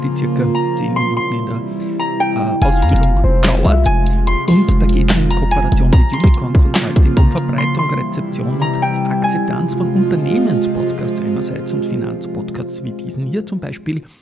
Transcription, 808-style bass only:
0, 0, Header, 1, 2, 480
1, 0, Start_track
1, 0, Key_signature, -4, "minor"
1, 0, Tempo, 413793
1, 1115, Time_signature, 4, 2, 24, 8
1, 16276, End_track
2, 0, Start_track
2, 0, Title_t, "808-style bass"
2, 0, Program_c, 0, 38
2, 3035, Note_on_c, 0, 29, 108
2, 3275, Note_on_c, 0, 41, 99
2, 3292, Note_off_c, 0, 29, 0
2, 3389, Note_off_c, 0, 41, 0
2, 3395, Note_on_c, 0, 29, 106
2, 3634, Note_on_c, 0, 31, 102
2, 3652, Note_off_c, 0, 29, 0
2, 3749, Note_off_c, 0, 31, 0
2, 3755, Note_on_c, 0, 29, 108
2, 4216, Note_off_c, 0, 29, 0
2, 4235, Note_on_c, 0, 36, 106
2, 4465, Note_off_c, 0, 36, 0
2, 4475, Note_on_c, 0, 29, 111
2, 5051, Note_off_c, 0, 29, 0
2, 5435, Note_on_c, 0, 29, 106
2, 6588, Note_off_c, 0, 29, 0
2, 6635, Note_on_c, 0, 29, 108
2, 6865, Note_off_c, 0, 29, 0
2, 16276, End_track
0, 0, End_of_file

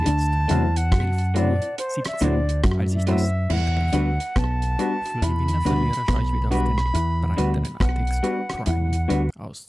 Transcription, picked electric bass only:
0, 0, Header, 1, 2, 480
1, 0, Start_track
1, 0, Key_signature, 1, "minor"
1, 0, Tempo, 859599
1, 36, Time_signature, 4, 2, 24, 8
1, 5196, End_track
2, 0, Start_track
2, 0, Title_t, "Picked electric bass"
2, 0, Program_c, 0, 34
2, 37, Note_on_c, 0, 38, 110
2, 255, Note_off_c, 0, 38, 0
2, 282, Note_on_c, 0, 40, 105
2, 516, Note_off_c, 0, 40, 0
2, 516, Note_on_c, 0, 42, 90
2, 882, Note_off_c, 0, 42, 0
2, 1237, Note_on_c, 0, 38, 79
2, 1455, Note_off_c, 0, 38, 0
2, 1476, Note_on_c, 0, 42, 97
2, 1933, Note_off_c, 0, 42, 0
2, 1954, Note_on_c, 0, 40, 104
2, 2173, Note_off_c, 0, 40, 0
2, 2193, Note_on_c, 0, 38, 86
2, 2329, Note_off_c, 0, 38, 0
2, 2438, Note_on_c, 0, 35, 90
2, 2655, Note_off_c, 0, 35, 0
2, 2915, Note_on_c, 0, 40, 94
2, 3134, Note_off_c, 0, 40, 0
2, 3156, Note_on_c, 0, 38, 77
2, 3291, Note_off_c, 0, 38, 0
2, 3401, Note_on_c, 0, 35, 83
2, 3856, Note_off_c, 0, 35, 0
2, 3880, Note_on_c, 0, 40, 104
2, 4097, Note_off_c, 0, 40, 0
2, 4122, Note_on_c, 0, 38, 86
2, 4255, Note_off_c, 0, 38, 0
2, 4359, Note_on_c, 0, 35, 90
2, 4576, Note_off_c, 0, 35, 0
2, 4842, Note_on_c, 0, 40, 99
2, 5058, Note_off_c, 0, 40, 0
2, 5083, Note_on_c, 0, 38, 86
2, 5196, Note_off_c, 0, 38, 0
2, 5196, End_track
0, 0, End_of_file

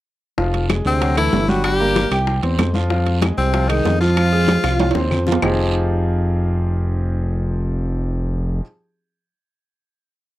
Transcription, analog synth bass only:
0, 0, Header, 1, 2, 480
1, 0, Start_track
1, 0, Key_signature, -4, "minor"
1, 0, Tempo, 314961
1, 582, Time_signature, 4, 2, 24, 8
1, 15821, End_track
2, 0, Start_track
2, 0, Title_t, "Analog synth bass"
2, 0, Program_c, 0, 38
2, 576, Note_on_c, 0, 29, 82
2, 1248, Note_off_c, 0, 29, 0
2, 1301, Note_on_c, 0, 38, 88
2, 1971, Note_off_c, 0, 38, 0
2, 2024, Note_on_c, 0, 31, 89
2, 3139, Note_off_c, 0, 31, 0
2, 3217, Note_on_c, 0, 36, 85
2, 3667, Note_off_c, 0, 36, 0
2, 3704, Note_on_c, 0, 40, 74
2, 3927, Note_off_c, 0, 40, 0
2, 3947, Note_on_c, 0, 41, 88
2, 5062, Note_off_c, 0, 41, 0
2, 5148, Note_on_c, 0, 36, 89
2, 5818, Note_off_c, 0, 36, 0
2, 5869, Note_on_c, 0, 41, 97
2, 6984, Note_off_c, 0, 41, 0
2, 7069, Note_on_c, 0, 36, 91
2, 7515, Note_off_c, 0, 36, 0
2, 7545, Note_on_c, 0, 39, 69
2, 7770, Note_off_c, 0, 39, 0
2, 7781, Note_on_c, 0, 41, 83
2, 8209, Note_off_c, 0, 41, 0
2, 8263, Note_on_c, 0, 29, 98
2, 13121, Note_off_c, 0, 29, 0
2, 15821, End_track
0, 0, End_of_file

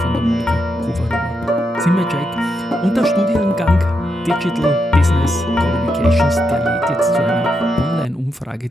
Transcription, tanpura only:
0, 0, Header, 1, 2, 480
1, 0, Start_track
1, 0, Tempo, 634921
1, 1808, Time_signature, 4, 2, 24, 8
1, 6085, End_track
2, 0, Start_track
2, 0, Title_t, "Tanpura"
2, 0, Program_c, 0, 104
2, 0, Note_on_c, 0, 46, 54
2, 0, Note_on_c, 0, 53, 58
2, 0, Note_on_c, 0, 58, 54
2, 156, Note_off_c, 0, 58, 0
2, 156, Note_on_c, 0, 58, 63
2, 573, Note_off_c, 0, 58, 0
2, 573, Note_on_c, 0, 58, 58
2, 977, Note_off_c, 0, 46, 0
2, 980, Note_on_c, 0, 46, 65
2, 1387, Note_off_c, 0, 53, 0
2, 1390, Note_on_c, 0, 53, 58
2, 1778, Note_off_c, 0, 58, 0
2, 1778, Note_on_c, 0, 58, 69
2, 2195, Note_off_c, 0, 58, 0
2, 2195, Note_on_c, 0, 58, 53
2, 2611, Note_off_c, 0, 46, 0
2, 2614, Note_on_c, 0, 46, 57
2, 3000, Note_off_c, 0, 53, 0
2, 3003, Note_on_c, 0, 53, 66
2, 3405, Note_off_c, 0, 58, 0
2, 3405, Note_on_c, 0, 58, 62
2, 3720, Note_off_c, 0, 53, 0
2, 3720, Note_on_c, 0, 53, 70
2, 4133, Note_off_c, 0, 58, 0
2, 4133, Note_on_c, 0, 58, 63
2, 4532, Note_off_c, 0, 58, 0
2, 4532, Note_on_c, 0, 58, 68
2, 4952, Note_off_c, 0, 46, 0
2, 4955, Note_on_c, 0, 46, 63
2, 5340, Note_off_c, 0, 53, 0
2, 5340, Note_on_c, 0, 53, 65
2, 5739, Note_off_c, 0, 58, 0
2, 5742, Note_on_c, 0, 58, 66
2, 6085, Note_off_c, 0, 46, 0
2, 6085, Note_off_c, 0, 53, 0
2, 6085, Note_off_c, 0, 58, 0
2, 6085, End_track
0, 0, End_of_file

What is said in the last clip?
von der Monika Kovarova. Simmerjack und der Studiengang Digital Business Communications, der lädt jetzt zu einer Online-Umfrage,